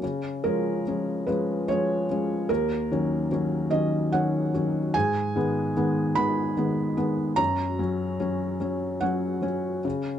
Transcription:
0.03 C#3
0.44 F3 G#3 C#4 A#4
0.87 F3 G#3 C#4
1.27 F3 G#3 C#4 B4
1.68 F3 G#3 C#4 C#5
2.11 F3 G#3 C#4
2.49 D#2 A#4
2.91 D#3 F#3 C#4
3.32 D#3 F#3 C#4
3.70 D#3 F#3 C#4 D#5
4.12 D#3 F#3 C#4 F#5
4.54 D#3 F#3 C#4
4.94 G#2 G#5
5.35 D#3 G#3 B3
5.77 D#3 G#3 B3
6.15 D#3 G#3 B3 B5
6.57 D#3 G#3 B3
6.97 D#3 G#3 B3
7.36 F#2 A#5
7.79 F#3 C#4
8.20 F#3 C#4
8.60 F#3 C#4
9.01 F#3 C#4 F#5
9.42 F#3 C#4
9.85 C#3

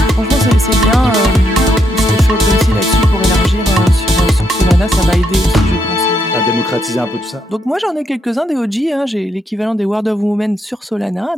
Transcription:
Already playing: A3 E4 A4 A5
0.09 kick, snare, closed hi-hat, high woodblock
0.30 A1 A3, open hi-hat, tambourine
0.41 A2, closed hi-hat, tambourine
0.51 A3, kick, closed hi-hat, tambourine, high woodblock
0.72 A1 A3, open hi-hat, tambourine
0.82 A1 A3, closed hi-hat, tambourine, high woodblock
0.93 kick, snare, closed hi-hat
1.04 A2 A3
1.14 A3, snare, open hi-hat, tambourine
1.24 A1 A#3, closed hi-hat, tambourine, high woodblock
1.35 A#3, kick, closed hi-hat, tambourine
1.46 E4
1.56 A1 C4, open hi-hat, tambourine, high woodblock
1.66 A1 E4, closed hi-hat, tambourine
1.77 kick, snare, closed hi-hat
1.97 A1 A3, open hi-hat, tambourine, high woodblock
2.09 A2, closed hi-hat, tambourine
2.19 kick, closed hi-hat
2.30 high woodblock
2.40 A1, open hi-hat, tambourine
2.50 A1, closed hi-hat, tambourine
2.61 kick, snare, closed hi-hat
2.72 A2, high woodblock
2.82 open hi-hat, tambourine
2.93 A1, closed hi-hat, tambourine
3.02 kick, closed hi-hat, tambourine, high woodblock
3.24 A1, open hi-hat, tambourine
3.34 A1, closed hi-hat, tambourine
3.45 kick, snare, closed hi-hat, high woodblock
3.66 A1, open hi-hat, tambourine
3.76 A2, closed hi-hat, tambourine, high woodblock
3.87 kick, closed hi-hat, tambourine
4.08 A1, open hi-hat, tambourine
4.18 A1, closed hi-hat, tambourine, high woodblock
4.29 kick, snare, closed hi-hat
4.39 A2
4.50 snare, open hi-hat, tambourine, high woodblock
4.60 A1, closed hi-hat, tambourine
4.71 kick, closed hi-hat, tambourine
4.92 A1, open hi-hat, tambourine, high woodblock
5.02 A1, closed hi-hat, tambourine
5.13 kick, snare, closed hi-hat
5.23 high woodblock
5.34 A1, open hi-hat, tambourine
5.44 A1, closed hi-hat, tambourine
5.55 A1 A3 E4, snare, floor tom
5.61 A4
5.67 A5

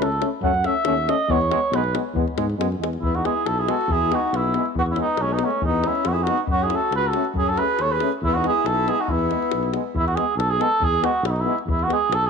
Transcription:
0.00 C#2 A4, davul high
0.12 davul high
0.20 A3 C#4, davul high
0.40 F#2 A3 C#4 F#5, davul low
0.54 davul high
0.64 A3 C#4 E5, davul high
0.85 D#2 A3 C#4, davul high
0.98 davul high
1.07 A3 C#4 D#5, davul high
1.28 E2 G#3 B3 C#5, davul low
1.41 davul high
1.50 G#3 B3, davul high
1.71 B1 G#3 B3, davul high
1.75 B4
1.84 davul high
1.94 G#3 B3, davul high
2.13 E2 G#3 B3, davul low
2.28 davul high
2.37 G#2 G#3 B3, davul high
2.50 davul high
2.58 F#2 G#3 B3, davul high
2.72 davul high
2.79 E2 G#3 B3
2.84 davul high
2.93 davul high
3.00 E2 E4, davul low
3.05 B3
3.15 D#4 F#4, davul high
3.24 G#3 B3 E4 G#4, davul high
3.45 B1 E4 A4, davul high
3.58 E4 G#4, davul high
3.67 G#3 B3 F#4 A4, davul high
3.81 davul high
3.87 E2, davul low
3.91 E4 G#4
4.02 davul high
4.10 G#3 B3 D#4, davul high
4.15 F#4
4.32 B1 B3, davul high
4.36 E4
4.44 davul high
4.54 G#3 B3, davul high
4.65 davul high
4.74 E2 B3, davul low
4.79 F#4
4.86 davul high
4.91 C#4 E4
4.96 G#3 B3, davul high
5.01 B3 D#4
5.17 B1, davul high
5.21 G#3 C#4
5.29 B3 D#4, davul high
5.39 G#3 B3, davul high
5.44 A3 C#4
5.50 davul high
5.61 E2 D#4, davul low
5.67 B3
5.84 G#3 B3 C#4 E4, davul high
5.95 davul high
6.05 F2 B3 F#4, davul high
6.12 E4 G#4, davul high
6.23 D#4 F#4
6.27 G#3 B3, davul high
6.38 davul high
6.47 F#2 F#4, davul low
6.52 C#4
6.59 G#4, davul high
6.67 C#4 E4, davul high
6.73 A3 F#4 A4
6.91 C#2, davul high
6.96 F#4 B4
7.03 davul high
7.07 F#4 A4
7.13 A3 C#4, davul high
7.25 davul high
7.34 F#2, davul low
7.38 C#4 G#4
7.46 A4, davul high
7.51 F#4
7.57 A3 C#4 B4, davul high
7.62 G#4
7.79 D#2 C#5, davul high
7.83 A4
7.90 G#4 B4, davul high
8.00 A3 C#4, davul high
8.12 davul high
8.21 E2 E4, davul low
8.27 B3
8.34 D#4 F#4, davul high
8.44 G#3 B3 G#4, davul high
8.49 E4
8.64 B1 A4, davul high
8.71 E4
8.87 G#3 B3 G#4, davul high
8.91 E4
8.98 D#4 F#4, davul high
9.08 E2 E4, davul low
9.13 B3
9.19 davul high
9.30 G#3 B3, davul high
9.42 davul high
9.52 B1, davul high
9.63 davul high
9.72 G#3 B3, davul high
9.93 E2 E4, davul low
10.07 F#4, davul high
10.15 G#3 B3 G#4, davul high
10.36 B1 A4, davul high
10.50 G#4, davul high
10.59 G#3 B3 A4, davul high
10.72 davul high
10.79 E2, davul low
10.84 G#4
10.94 davul high
11.01 G#3 B3 F#4, davul high
11.22 B1 E4, davul high
11.30 D#4
11.36 davul high
11.41 B3 E4
11.46 G#3
11.58 davul high
11.65 E2, davul low
11.71 E4
11.79 F#4, davul high
11.86 B3, davul high
11.91 G#3 G#4
12.09 B1, davul high
12.14 A4
12.21 davul high
12.26 G#4

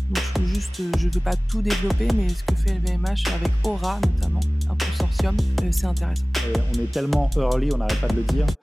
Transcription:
Already playing: C2
0.16 clap, closed hi-hat
0.35 kick, closed hi-hat
0.55 closed hi-hat
0.74 open hi-hat
0.93 E1, kick, closed hi-hat
1.13 closed hi-hat
1.32 closed hi-hat
1.52 closed hi-hat
1.71 clap, closed hi-hat
1.90 kick, closed hi-hat
2.10 kick, closed hi-hat
2.29 open hi-hat
2.48 A1, kick, closed hi-hat
2.68 closed hi-hat
2.87 closed hi-hat
3.06 closed hi-hat
3.26 clap, closed hi-hat
3.45 kick, closed hi-hat
3.64 closed hi-hat
3.84 open hi-hat
4.03 D2, kick, closed hi-hat
4.23 closed hi-hat
4.42 closed hi-hat
4.61 closed hi-hat
4.81 clap, closed hi-hat
5.00 kick, closed hi-hat
5.19 kick, closed hi-hat
5.39 C2, open hi-hat
5.58 kick, closed hi-hat
5.77 closed hi-hat
5.97 closed hi-hat
6.16 closed hi-hat
6.35 clap, closed hi-hat
6.55 kick, closed hi-hat
6.74 closed hi-hat
6.93 open hi-hat
7.13 E1, kick, closed hi-hat
7.32 closed hi-hat
7.52 closed hi-hat
7.71 closed hi-hat
7.90 G1, clap, closed hi-hat
8.10 kick, closed hi-hat, high tom
8.29 kick, closed hi-hat, mid tom
8.39 mid tom
8.48 kick, open hi-hat

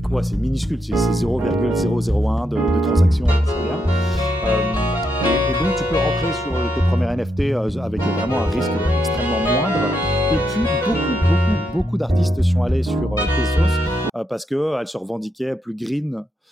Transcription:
0.03 A#1
0.33 A1
0.62 G#1
0.92 A#1 A#3 D4 F4 G#4
1.21 F#1
1.39 G#3 C#4 F#4 A#4
1.51 G#1
1.68 G#3 C#4 F#4 A#4
1.79 A#1
2.09 C#2
2.37 D2
2.55 A#3 D4 F4 G#4
2.68 D#2
2.85 A#3 D4 F4 G#4
2.96 F2
3.07 D2
3.16 A#1
3.25 D2 G#3 D4 F4 A#4
3.46 F#3 C#4 F4 G#4
3.55 D#2 A#3 D#4 F4 F#4
3.85 F2 F#3 C#4 F4 A#4
4.14 C#2 A#3 F4 F#4 C#5
4.43 B1 A#3 F4 F#4 C#5
4.72 A#1 C#4 F#4 A#4 C#5 D#5
4.94 C#4 F#4 A#4 F5
5.02 C#2 C#4 F#4 A#4 D#5
5.21 C#3 F#3 A#3 B3 D#4 F4 F#4 C#5
5.32 A#1
5.52 A#3 F4 F#4 C#5
5.61 G#1 F#3 C#4 F4 B4
5.91 A#1 A#3 F4 F#4 C#5
6.21 C#2 F#3 C#4 F4 A#4
6.50 D#2 F#3 C#4 F4 A#4
6.79 F2
7.10 F#2
7.39 A#2
7.68 F2
7.97 F#2 D#3 F#3 G#3 C#4 F4 A#4
8.17 F#3 C#4 F4 A#4
8.27 G#2 F#3 B3 D#4 G#4
8.36 F#2
8.45 D#2
8.55 F2 F3 A#3 D#4 G#4
8.59 F#3 B3 D#4 A#4
8.75 G#3 D#4 F#4 B4
8.85 D#2 B3 F#4 G#4 C#5
9.14 C#2 B3 F#4 G#4 C#5
9.44 B1 B3 F#4 G#4 D#5
9.64 D#4 G#4 B4 F5
9.73 G#1 D#3 G#3 C#4 F#4
9.92 B3 F#4 G#4 C#5
10.03 F#1
10.33 B1 G#3 D#4 F#4 B4
10.62 D#2 A#3 F4 F#4 C#5
10.81 G#3 C#4 F4 B4
10.91 C#2 D#3 F#3 G#3 C#4 F4 A#4
11.21 F2 F#3 C#4 F4 A#4
11.50 G#2
11.69 muted upright bass stroke
11.79 A#2
12.09 F#2 F3 A#3 D#4 F#4
12.39 F2
12.69 D#2
12.86 D#3 G#3 C#4 F4
12.98 B1
13.17 B3 F#4 A#4 D#5
13.26 C#2 F#3 A#3 D#4 B4
13.57 D#2 F#3 B3 D#4 A#4
13.86 B1 F#3 A#3 D#4 B4
14.04 G#3 A#3 D4 F4

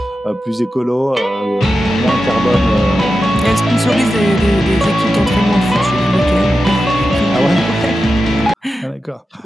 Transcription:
Already playing: B4
1.17 B3 B4
1.61 F#1 F#2 C#3 F#3 A3 C#4 F#4 A4, kick, crash, ride
1.83 F#1 A3 C#4 F#4, ride
1.88 F#3
2.07 F#1 F#2 C#3 F#3 A3 C#4 F#4 C#5, snare, ride
2.29 F#1 A3 C#4 F#4, ride
2.34 F#3
2.52 F#1 F#2 C#3 F#3 A3 C#4 F#4 C#5, kick, ride
2.66 snare
2.76 F#1 F#3 A3 C#4 F#4, kick, ride
2.98 G#1 C#3 F#3 A3 C#4 F#4 B4, snare, ride
3.02 B3
3.20 A3 C#4 F#4 C#5, ride
3.25 F#3 C#4
3.35 kick
3.43 A1 A2 E3 A3 C#4 E4 C#5, kick, ride
3.67 C#4 E4 E5, ride
3.71 A3
3.89 A1 A2 E3 A3 C#4 E4 E5, snare, ride
4.13 E2 A3 C#4 E4, ride
4.37 A1 A2 E3 A3 C#4 E4, kick, ride
4.59 C#2 A2 E3 A3 C#4 E4, kick, ride
4.81 A1 E3 A3 C#4 C#5, snare, ride
4.85 E4
5.04 A1 A3 C#4 E4, ride
5.18 kick
5.26 B1 B2 F#3 B3 D4 B4, kick, ride
5.31 F#4
5.50 B1 F#3 B3 D4 F#4, ride
5.72 B1 B2 F#3 B3 D4 F#4 D5
5.76 snare, ride
5.95 B1 B3 D4 F#4, ride
6.00 F#3
6.13 C#5
6.18 B1 B2 F#3 B3 D4 D5, kick, ride
6.22 D4 F#4
6.33 snare
6.41 B1 B2 F#3 B3 D4 F#4, kick, ride
6.64 B1 F#3 B3 D4 F#4 B4, snare, ride
6.69 B3
6.87 B3 C#4 D4 F#4 C#5, ride
6.91 F#3
7.01 kick
7.10 A1 A2 E3 A3 C#4 E4 C#5, kick, ride
7.14 C#4
7.33 A3 C#4 E4 E5, ride
7.38 E4
7.56 A1 A2 E3 A3 C#4 E4 E5, snare, ride
7.80 E2 A3 C#4 E4, ride
8.02 A1 A2 E3 A3 C#4 E4, kick, ride
8.25 C#2 A2 E3 A3 C#4 E4, ride
8.46 A1 E3 A3 G#4 G#5, snare, ride
8.51 C#4

